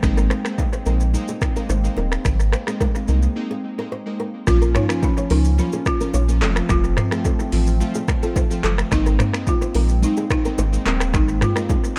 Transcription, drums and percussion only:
0.03 finger snap, kick, cross-stick, low conga, shaker
0.18 shaker
0.30 finger snap, cross-stick, shaker
0.45 finger snap, cross-stick, shaker
0.58 kick, high bongo, shaker
0.73 shaker
0.86 low bongo, shaker
1.00 shaker
1.14 low conga, shaker
1.28 low bongo, shaker
1.41 finger snap, kick, cross-stick, low bongo, shaker
1.56 shaker
1.69 high bongo, shaker
1.84 shaker
1.97 high bongo, low conga
2.12 finger snap, cross-stick, shaker
2.25 finger snap, kick, cross-stick, low conga, shaker
2.40 shaker
2.52 finger snap, cross-stick, shaker
2.67 finger snap, cross-stick, shaker
2.81 kick, high bongo, shaker
2.95 high bongo, shaker
3.08 low bongo, shaker
3.22 shaker
4.47 finger snap, kick, cross-stick, low conga, shaker
4.62 shaker
4.75 finger snap, cross-stick, mid tom, shaker
4.89 finger snap, cross-stick, shaker
5.03 kick, high bongo, shaker
5.17 high bongo, shaker
5.30 open hi-hat, low bongo, shaker
5.45 shaker
5.58 low conga, shaker
5.72 low bongo, shaker
5.86 finger snap, kick, cross-stick, low bongo, shaker
6.01 shaker
6.14 high bongo, shaker
6.29 shaker
6.41 clap, low conga
6.56 finger snap, cross-stick, shaker
6.69 finger snap, kick, cross-stick, low conga, shaker
6.84 shaker
6.97 finger snap, cross-stick, mid tom, shaker
7.11 finger snap, cross-stick, shaker
7.25 kick, high bongo, shaker
7.40 high bongo, shaker
7.52 open hi-hat, low bongo, shaker
7.67 shaker
7.80 low conga, shaker
7.95 low bongo, shaker
8.08 finger snap, kick, cross-stick, low bongo, shaker
8.23 shaker
8.36 kick, high bongo, shaker
8.51 shaker
8.63 clap, low conga
8.78 finger snap, cross-stick, shaker
8.92 finger snap, kick, cross-stick, low conga, shaker
9.06 shaker
9.19 finger snap, cross-stick, mid tom, shaker
9.33 finger snap, cross-stick, shaker
9.47 kick, high bongo, shaker
9.62 high bongo, shaker
9.74 open hi-hat, low bongo, shaker
9.89 shaker
10.03 low conga, shaker
10.17 low bongo, shaker
10.30 finger snap, kick, cross-stick, low bongo, shaker
10.45 shaker
10.58 high bongo, shaker
10.73 shaker
10.86 clap, low conga
11.00 finger snap, cross-stick, shaker
11.14 finger snap, kick, cross-stick, low conga, shaker
11.28 shaker
11.41 finger snap, cross-stick, mid tom, shaker
11.56 finger snap, cross-stick, shaker
11.69 kick, high bongo, shaker
11.84 high bongo, shaker

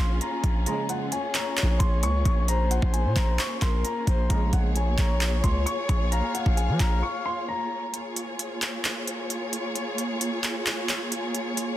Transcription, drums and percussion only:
0.21 closed hi-hat
0.44 kick, closed hi-hat
0.66 closed hi-hat
0.89 closed hi-hat
1.12 closed hi-hat
1.35 clap, closed hi-hat
1.57 clap, closed hi-hat
1.80 kick, closed hi-hat
2.03 closed hi-hat
2.25 kick, closed hi-hat
2.48 closed hi-hat
2.71 closed hi-hat
2.82 kick
2.94 closed hi-hat
3.16 kick, clap, closed hi-hat
3.39 clap, closed hi-hat
3.62 kick, clap, closed hi-hat
3.85 closed hi-hat
4.07 kick, closed hi-hat
4.30 kick, closed hi-hat
4.53 kick, closed hi-hat
4.76 closed hi-hat
4.98 kick, clap, closed hi-hat
5.21 clap, closed hi-hat
5.44 kick, closed hi-hat
5.67 closed hi-hat
5.89 kick, closed hi-hat
6.12 closed hi-hat
6.35 closed hi-hat
6.46 kick
6.57 closed hi-hat
6.80 kick, clap, closed hi-hat
7.94 closed hi-hat
8.16 closed hi-hat
8.39 closed hi-hat
8.62 clap, closed hi-hat
8.85 clap, closed hi-hat
9.07 closed hi-hat
9.30 closed hi-hat
9.53 closed hi-hat
9.76 closed hi-hat
9.98 closed hi-hat
10.21 closed hi-hat
10.44 clap, closed hi-hat
10.66 clap, closed hi-hat
10.89 clap, closed hi-hat
11.12 closed hi-hat
11.35 closed hi-hat
11.57 closed hi-hat

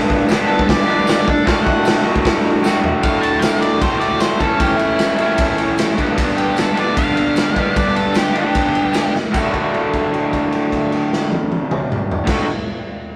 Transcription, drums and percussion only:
0.10 kick
0.29 snare, open hi-hat, tambourine
0.59 kick
0.69 kick, snare, open hi-hat
1.07 snare, open hi-hat, tambourine
1.28 kick
1.47 kick, snare, open hi-hat
1.67 kick
1.85 snare, open hi-hat, tambourine
2.16 kick
2.25 kick, snare, open hi-hat
2.64 snare, tambourine
2.84 floor tom
3.03 kick, ride
3.23 ride
3.42 snare, ride, tambourine
3.62 ride
3.82 kick, ride
4.01 ride
4.20 snare, ride, tambourine
4.40 kick, ride
4.60 kick, ride
4.79 ride
4.99 snare, ride, tambourine
5.18 ride
5.38 kick, ride
5.58 ride
5.78 snare, ride, tambourine
5.98 kick, ride
6.18 kick, ride
6.38 ride
6.56 snare, ride, tambourine
6.77 ride
6.97 kick, ride
7.17 ride
7.36 snare, ride, tambourine
7.56 kick, ride
7.76 kick, ride
7.96 ride
8.14 snare, ride, tambourine
8.35 ride
8.55 kick, ride
8.75 ride
8.93 snare, ride, tambourine
9.15 snare
9.34 kick, crash, tambourine
9.54 kick, crash
9.74 crash
9.94 kick, crash
10.14 crash
10.33 kick, crash
10.52 crash
10.72 kick, crash
10.92 crash
11.13 snare
11.32 high tom
11.52 high tom
11.71 mid tom
11.92 mid tom
12.11 floor tom
12.27 kick, snare, crash

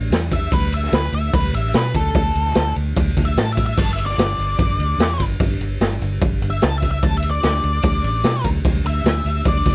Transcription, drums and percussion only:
0.12 snare, ride
0.32 kick, ride
0.52 kick, ride
0.72 ride
0.83 snare
0.93 snare, ride
1.13 ride
1.33 kick, ride
1.54 ride
1.74 snare, ride
1.95 kick, ride
2.15 kick, ride
2.35 ride
2.46 snare
2.55 snare, ride
2.76 ride
2.97 kick, ride
3.17 kick, ride
3.37 snare, ride
3.57 kick, ride
3.78 kick, crash
3.98 ride
4.09 snare
4.19 snare, ride
4.39 ride
4.59 kick, ride
4.80 ride
5.00 snare, ride
5.20 kick, ride
5.40 kick, ride
5.61 ride
5.81 snare, ride
6.01 ride
6.22 kick, ride
6.42 ride
6.62 snare, ride
6.82 kick, ride
7.03 kick, ride
7.22 ride
7.43 snare, ride
7.63 ride
7.83 kick, ride
8.04 ride
8.24 snare, ride
8.44 kick, ride
8.65 kick, ride
8.86 ride
9.06 snare, ride
9.26 ride
9.45 kick, ride
9.66 kick, ride

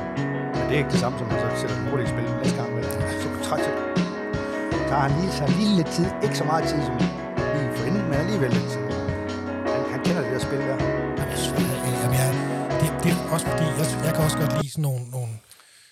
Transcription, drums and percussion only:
0.17 closed hi-hat
0.54 closed hi-hat, tambourine
0.74 closed hi-hat
0.91 snare, closed hi-hat, tambourine
1.29 kick, closed hi-hat, tambourine
1.50 closed hi-hat
1.67 closed hi-hat, tambourine
1.88 closed hi-hat
2.06 kick, closed hi-hat
2.27 closed hi-hat
2.44 snare, closed hi-hat, tambourine
2.62 closed hi-hat
2.82 closed hi-hat, tambourine
3.00 kick, closed hi-hat
3.20 closed hi-hat, tambourine
3.38 closed hi-hat
3.57 closed hi-hat, tambourine
3.77 closed hi-hat
3.96 snare, closed hi-hat, tambourine
4.33 kick, closed hi-hat, tambourine
4.52 closed hi-hat
4.71 kick, closed hi-hat, tambourine
5.08 kick, closed hi-hat, tambourine
5.29 closed hi-hat
5.47 snare, closed hi-hat, tambourine
5.65 closed hi-hat
5.86 closed hi-hat, tambourine
6.04 kick, closed hi-hat
6.24 closed hi-hat
6.42 closed hi-hat
6.62 closed hi-hat, tambourine
6.81 closed hi-hat
6.99 snare, closed hi-hat, tambourine
7.17 closed hi-hat
7.37 kick, closed hi-hat, tambourine
7.57 closed hi-hat
7.76 closed hi-hat, tambourine
8.13 kick, closed hi-hat, tambourine
8.34 closed hi-hat
8.51 snare, closed hi-hat, tambourine
8.69 closed hi-hat
8.91 closed hi-hat, tambourine
9.09 kick, closed hi-hat
9.29 closed hi-hat, tambourine
9.46 closed hi-hat
9.67 closed hi-hat, tambourine
9.85 closed hi-hat
10.04 snare, closed hi-hat, tambourine
10.42 kick, closed hi-hat, tambourine
10.61 closed hi-hat
10.79 kick, closed hi-hat, tambourine
11.17 kick, closed hi-hat
11.38 snare, closed hi-hat
11.56 snare, closed hi-hat, tambourine
11.75 closed hi-hat
11.95 closed hi-hat, tambourine
12.12 kick, closed hi-hat
12.32 closed hi-hat, tambourine
12.50 closed hi-hat
12.70 closed hi-hat, tambourine
12.88 closed hi-hat
13.07 snare, closed hi-hat, tambourine
13.44 kick, open hi-hat, tambourine
13.65 closed hi-hat
13.83 closed hi-hat, tambourine
14.20 kick, closed hi-hat, tambourine
14.41 closed hi-hat

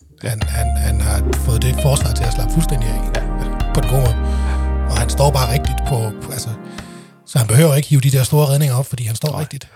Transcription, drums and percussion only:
0.42 cajon bass
0.65 cajon slap
0.87 cajon slap
1.10 cajon slap
1.33 cajon slap
1.56 cajon slap
1.78 cajon slap
2.01 cajon bass
2.24 cajon bass
2.47 cajon slap
2.69 cajon slap
2.92 cajon slap
3.15 cajon slap
3.37 cajon slap
3.60 cajon bass
3.83 cajon bass
4.05 cajon bass
4.28 cajon slap
4.51 cajon slap
4.74 cajon slap
4.96 cajon slap
5.19 cajon slap
5.42 cajon slap
5.65 cajon bass
5.87 cajon slap
6.10 cajon slap
6.33 cajon slap
6.55 cajon slap
6.78 cajon slap
7.01 cajon slap
7.24 cajon slap
7.46 cajon slap

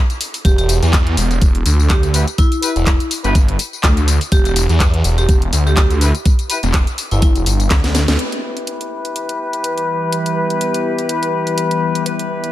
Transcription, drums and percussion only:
0.10 closed hi-hat, tambourine
0.21 open hi-hat, tambourine
0.34 open hi-hat, tambourine
0.45 kick, closed hi-hat, tambourine
0.58 closed hi-hat, tambourine
0.69 open hi-hat, tambourine
0.83 closed hi-hat, tambourine
0.93 kick, clap, closed hi-hat, tambourine
1.07 closed hi-hat
1.17 open hi-hat, tambourine
1.31 closed hi-hat, tambourine
1.42 kick, closed hi-hat, tambourine
1.55 closed hi-hat
1.66 open hi-hat, tambourine
1.80 tambourine
1.90 kick, clap, closed hi-hat, tambourine
2.03 closed hi-hat, tambourine
2.14 open hi-hat, tambourine
2.27 closed hi-hat, tambourine
2.38 kick, closed hi-hat, tambourine
2.52 closed hi-hat, tambourine
2.62 open hi-hat, tambourine
2.76 closed hi-hat, tambourine
2.87 kick, clap, closed hi-hat, tambourine
3.00 closed hi-hat, tambourine
3.11 open hi-hat, tambourine
3.24 closed hi-hat, tambourine
3.35 kick, closed hi-hat, tambourine
3.48 closed hi-hat
3.59 open hi-hat, tambourine
3.73 tambourine
3.83 kick, clap, closed hi-hat, tambourine
3.97 closed hi-hat, tambourine
4.08 open hi-hat, tambourine
4.21 open hi-hat, tambourine
4.32 kick, closed hi-hat, tambourine
4.45 closed hi-hat, tambourine
4.56 open hi-hat, tambourine
4.69 closed hi-hat, tambourine
4.80 kick, clap, closed hi-hat, tambourine
4.94 closed hi-hat
5.04 open hi-hat, tambourine
5.18 closed hi-hat, tambourine
5.29 kick, closed hi-hat, tambourine
5.42 closed hi-hat
5.53 open hi-hat, tambourine
5.67 tambourine
5.77 kick, clap, closed hi-hat, tambourine
5.90 closed hi-hat, tambourine
6.01 open hi-hat, tambourine
6.15 closed hi-hat, tambourine
6.25 kick, closed hi-hat, tambourine
6.39 closed hi-hat, tambourine
6.50 open hi-hat, tambourine
6.63 closed hi-hat, tambourine
6.74 kick, clap, closed hi-hat, tambourine
6.87 closed hi-hat, tambourine
6.98 open hi-hat, tambourine
7.11 closed hi-hat, tambourine
7.22 kick, closed hi-hat, tambourine
7.36 closed hi-hat, tambourine
7.46 open hi-hat, tambourine
7.60 closed hi-hat, tambourine
7.70 kick, snare, clap, closed hi-hat, tambourine
7.84 snare, closed hi-hat, tambourine
7.95 snare, open hi-hat, tambourine
8.08 snare, open hi-hat, tambourine
8.19 closed hi-hat
8.32 closed hi-hat
8.57 closed hi-hat
8.67 closed hi-hat
8.81 closed hi-hat
9.05 closed hi-hat
9.16 closed hi-hat
9.29 closed hi-hat
9.53 closed hi-hat
9.64 closed hi-hat
9.78 closed hi-hat
10.12 closed hi-hat
10.26 closed hi-hat
10.50 closed hi-hat
10.61 closed hi-hat
10.74 closed hi-hat
10.99 closed hi-hat
11.09 closed hi-hat
11.23 closed hi-hat
11.47 closed hi-hat
11.58 closed hi-hat
11.71 closed hi-hat
11.95 closed hi-hat
12.06 closed hi-hat
12.19 closed hi-hat
12.44 closed hi-hat

